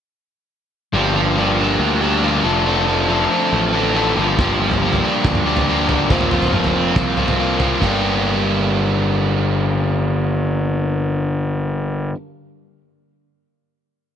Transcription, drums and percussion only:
4.39 kick, floor tom
4.71 floor tom
4.93 floor tom
5.25 kick, floor tom
5.35 mid tom
5.56 floor tom
5.89 floor tom
6.10 kick, floor tom
6.21 floor tom
6.31 floor tom
6.42 floor tom
6.53 mid tom
6.64 floor tom
6.96 kick, floor tom
7.17 floor tom
7.28 floor tom
7.60 floor tom
7.82 kick

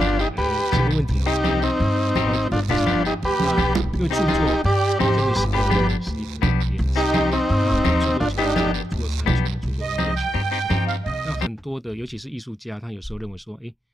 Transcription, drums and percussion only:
0.01 high conga, short guiro
0.19 short guiro
0.37 high conga, long guiro
0.73 high conga, low conga, short guiro
0.91 short guiro
1.09 high conga, long guiro
1.44 high conga, short guiro
1.62 short guiro
1.80 high conga, long guiro
2.15 high conga, short guiro
2.33 short guiro
2.51 high conga, long guiro
2.69 low conga
2.87 high conga, short guiro
3.05 short guiro
3.22 high conga, long guiro
3.40 high conga
3.58 high conga, short guiro
3.75 low conga, short guiro
3.93 high conga, long guiro
4.28 high conga, short guiro
4.47 short guiro
4.64 high conga, long guiro
5.00 high conga, short guiro
5.18 short guiro
5.36 high conga, long guiro
5.71 high conga, short guiro
5.89 short guiro
6.07 high conga, long guiro
6.43 high conga, low conga, short guiro
6.60 short guiro
6.78 high conga, long guiro
7.14 high conga, short guiro
7.32 short guiro
7.49 high conga, long guiro
7.85 high conga, short guiro
8.03 short guiro
8.21 high conga, long guiro
8.56 high conga, short guiro
8.74 short guiro
8.92 high conga, long guiro
9.28 high conga, low conga, short guiro
9.45 short guiro
9.63 high conga, long guiro
9.99 high conga, short guiro
10.17 short guiro
10.34 high conga, long guiro
10.70 high conga, short guiro
10.89 short guiro
11.06 high conga, long guiro
11.42 high conga, short guiro

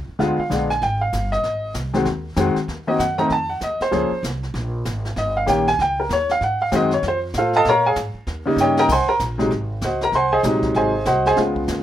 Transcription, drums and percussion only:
0.20 brush sweep, kick, snare
0.51 kick, snare, hi-hat pedal
0.70 snare
0.82 brush sweep, kick, snare
1.13 kick, snare, hi-hat pedal
1.33 snare
1.44 brush sweep, kick, snare
1.74 kick, snare, hi-hat pedal
1.94 snare
2.05 brush sweep, kick, snare
2.36 kick, snare, hi-hat pedal
2.56 snare
2.68 brush sweep, kick, snare
2.99 kick, snare, hi-hat pedal
3.18 snare
3.30 brush sweep, kick, snare
3.61 kick, snare, hi-hat pedal
3.81 snare
3.92 brush sweep, kick, snare
4.23 kick, snare, hi-hat pedal
4.43 snare
4.54 brush sweep, kick, snare
4.85 kick, snare, hi-hat pedal
5.05 snare
5.16 brush sweep, kick, snare
5.47 kick, snare, hi-hat pedal
5.67 snare
5.79 brush sweep, kick, snare
6.10 kick, snare, hi-hat pedal
6.29 snare
6.41 brush sweep, kick, snare
6.72 kick, snare, hi-hat pedal
6.91 snare
7.03 brush sweep, kick, snare
7.34 kick, snare, hi-hat pedal
7.53 snare
7.65 brush sweep, kick, snare
7.96 kick, snare, hi-hat pedal
8.27 brush sweep, kick, snare
8.58 snare, hi-hat pedal
8.77 snare
8.89 brush sweep, kick, snare, crash
9.19 kick, snare, hi-hat pedal
9.39 snare
9.51 brush sweep, kick, snare
9.81 kick, snare, hi-hat pedal
10.01 snare
10.12 brush sweep, kick, snare
10.43 kick, snare, hi-hat pedal
10.62 kick, snare
10.75 brush sweep, kick, snare
11.05 kick, snare, hi-hat pedal
11.25 snare
11.36 brush sweep, kick, snare
11.56 kick
11.68 kick, snare, hi-hat pedal

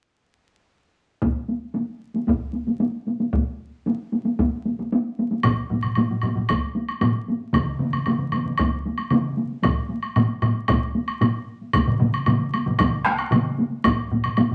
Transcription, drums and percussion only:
1.22 taiko, taiko high
1.48 taiko high
1.75 taiko high
2.14 taiko high
2.27 taiko, taiko high
2.53 taiko high
2.67 taiko high
2.80 taiko high
3.07 taiko high
3.20 taiko high
3.33 taiko, taiko high
3.86 taiko high
4.12 taiko high
4.25 taiko high
4.39 taiko, taiko high
4.65 taiko high
4.79 taiko high
4.93 taiko high
5.19 taiko high
5.32 taiko high
5.43 taiko, taiko low-mid, taiko high, high woodblock
5.70 taiko low-mid, taiko high
5.83 taiko low-mid, taiko high, high woodblock
5.95 taiko low-mid, taiko high, high woodblock
6.11 taiko low-mid, taiko high
6.22 taiko low-mid, taiko high, high woodblock
6.35 taiko low-mid, taiko high
6.49 taiko, taiko high, high woodblock
6.76 taiko high
6.88 taiko high, high woodblock
7.01 taiko low-mid, taiko high, high woodblock
7.15 taiko high
7.28 taiko high
7.42 taiko high
7.53 taiko, taiko mid, taiko high, high woodblock
7.79 taiko mid, taiko high
7.93 taiko mid, taiko high, high woodblock
8.06 taiko mid, taiko high, high woodblock
8.19 taiko mid, taiko high
8.32 taiko mid, taiko high, high woodblock
8.45 taiko mid, taiko high
8.57 taiko, taiko high, high woodblock
8.86 taiko high
8.98 taiko high, high woodblock
9.10 taiko mid, taiko high, high woodblock
9.24 taiko high
9.38 taiko high
9.50 taiko high
9.63 taiko, taiko low-mid, taiko high, high woodblock
9.89 taiko high
10.03 taiko high, high woodblock
10.16 taiko low-mid, taiko high, high woodblock
10.29 taiko high
10.42 taiko low-mid, taiko high, high woodblock
10.55 taiko high
10.68 taiko, taiko low-mid, taiko high, high woodblock
10.95 taiko high
11.08 taiko high, high woodblock
11.21 taiko low-mid, taiko high, high woodblock
11.35 taiko high
11.61 taiko high
11.73 taiko, taiko low-mid, taiko mid, taiko high, high woodblock
11.87 taiko low-mid, taiko mid, taiko high
11.99 taiko low-mid, taiko mid, taiko high
12.14 taiko high, high woodblock
12.26 taiko low-mid, taiko mid, taiko high, high woodblock
12.40 taiko high
12.54 taiko high, high woodblock
12.66 taiko low-mid, taiko mid, taiko high
12.79 taiko, taiko low-mid, taiko mid, taiko high, high woodblock
13.05 taiko rim, taiko high
13.19 taiko high, high woodblock
13.31 taiko low-mid, taiko mid, taiko high, high woodblock
13.47 taiko high
13.58 taiko high
13.72 taiko high
13.84 taiko, taiko low-mid, taiko high, high woodblock
13.99 taiko high
14.11 taiko low-mid, taiko high
14.24 taiko low-mid, taiko high, high woodblock
14.37 taiko low-mid, taiko high, high woodblock
14.51 taiko low-mid

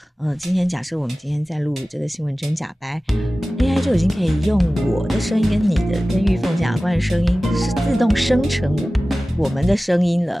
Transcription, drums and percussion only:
0.43 closed hi-hat
1.10 closed hi-hat
1.76 closed hi-hat
2.43 closed hi-hat
3.09 kick, closed hi-hat
3.43 closed hi-hat, high conga
3.60 kick
3.76 snare, closed hi-hat
3.94 closed hi-hat
4.10 closed hi-hat, high conga, low conga
4.27 snare, closed hi-hat
4.43 closed hi-hat
4.60 kick, closed hi-hat, low conga
4.76 closed hi-hat, high conga
5.10 snare, closed hi-hat
5.27 closed hi-hat, high conga
5.43 snare, closed hi-hat, low conga
5.61 high conga
5.76 kick, closed hi-hat
5.94 snare, closed hi-hat
6.09 closed hi-hat, high conga
6.27 kick, closed hi-hat
6.43 snare, closed hi-hat
6.76 closed hi-hat, high conga, low conga
7.10 closed hi-hat
7.27 kick, closed hi-hat, low conga
7.43 closed hi-hat, high conga
7.77 snare, closed hi-hat
7.94 closed hi-hat, high conga
8.10 kick, closed hi-hat, low conga
8.28 high conga
8.44 closed hi-hat
8.78 closed hi-hat, high conga
8.95 kick
9.11 snare, closed hi-hat
9.29 closed hi-hat
9.45 closed hi-hat, high conga, low conga
9.63 closed hi-hat

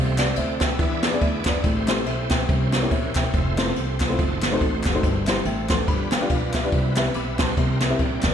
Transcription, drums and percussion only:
0.18 snare, clap, ride
0.36 ride
0.61 kick, snare, clap, ride
0.79 kick, ride
1.03 snare, clap, ride
1.21 kick, ride
1.45 kick, snare, clap, ride
1.64 kick, ride
1.88 snare, clap, ride
2.06 ride
2.30 kick, snare, clap, ride
2.49 kick, ride
2.73 snare, clap, ride
2.91 kick, ride
3.15 kick, snare, clap, ride
3.34 kick, ride
3.58 snare, clap, ride
3.76 ride
4.00 kick, snare, clap, ride
4.19 kick, ride
4.42 snare, clap, ride
4.61 kick, ride
4.84 kick, snare, clap, ride
5.03 kick, ride
5.27 snare, clap, ride
5.45 ride
5.69 kick, snare, clap, ride
5.88 kick, ride
6.12 snare, clap, ride
6.29 kick, ride
6.54 kick, snare, clap, ride
6.72 kick, ride
6.96 snare, clap, ride
7.14 ride
7.39 kick, snare, clap, ride
7.57 kick, ride
7.81 snare, clap, ride
7.99 kick, ride
8.22 kick, snare, clap, ride

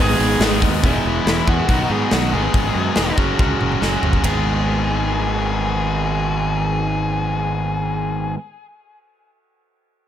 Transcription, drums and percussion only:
0.20 open hi-hat
0.41 snare, open hi-hat
0.62 kick, open hi-hat
0.84 kick, open hi-hat
1.27 snare, open hi-hat
1.48 kick
1.69 kick, open hi-hat
2.11 snare, open hi-hat
2.54 kick, open hi-hat
2.96 snare, open hi-hat
3.18 kick
3.39 kick, high tom
3.61 mid tom
3.72 mid tom
3.82 snare
4.03 floor tom
4.13 kick
4.24 kick, ride

